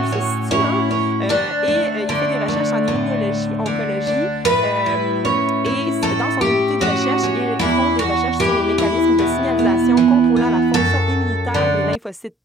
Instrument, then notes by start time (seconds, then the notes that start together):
twelve-string acoustic guitar
Already playing: A2 C#4 F#4
0.12 C#4
0.51 C#4 E4
0.91 C#4
1.29 D2 D4
1.68 A3
2.09 D3 A3
2.48 A3
2.88 A2
3.66 D3
4.07 D4
4.45 A2 B4
4.86 E4
5.25 C#4
5.66 E4
6.03 A2 A4
6.41 G4
6.81 C#4 F#4
7.23 C#4
7.59 E2 E4
7.99 F#4
8.40 E3 G4
8.78 E4
9.19 B2
9.59 B3
9.97 E3
10.36 B3
10.74 F#2 A4
11.54 D3